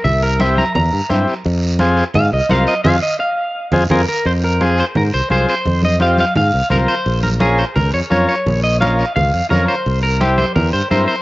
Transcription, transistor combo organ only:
X:1
M:4/4
L:1/8
Q:1/4=171
K:Fm
V:1 name="Transistor combo organ"
z2 [C=EG] z3 [CEG] z | z2 [CFA] z3 [CFB] z | [CFA] z4 [CFA] [CFA] z | z2 [CFA] z3 [CFA] z |
z2 [CFG] z3 [CFB] z | z2 [DFB] z3 [DFB] z | z2 [DFB] z3 [DFB] z | z2 [C=EG] z3 [CEB] z |]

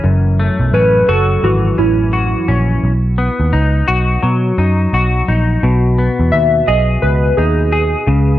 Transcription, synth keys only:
X:1
M:4/4
L:1/8
Q:"Swing 16ths" 1/4=86
K:E
V:1 name="Synth keys"
z2 B A F E2 z | z8 | z2 e d B G2 z |]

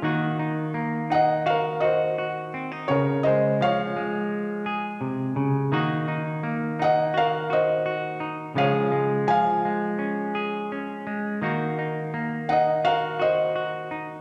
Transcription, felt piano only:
X:1
M:4/4
L:1/8
Q:1/4=84
K:Ebdor
V:1 name="Felt piano"
z3 [eg] [Bf] [ce]2 z | [Bd] [ce] [df]3 z3 | z3 [eg] [Bf] [ce]2 z | [df]2 [fa]3 z3 |
z3 [eg] [Bf] [ce]2 z |]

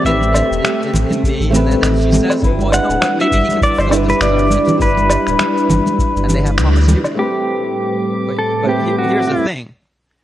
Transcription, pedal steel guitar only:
X:1
M:4/4
L:1/16
Q:"Swing 16ths" 1/4=101
K:Am
V:1 name="Pedal steel guitar"
e6 z8 z2 | z2 ^f3 e3 d c2 B d4 | B12 z4 | G8 A2 G2 ^F2 E2 |]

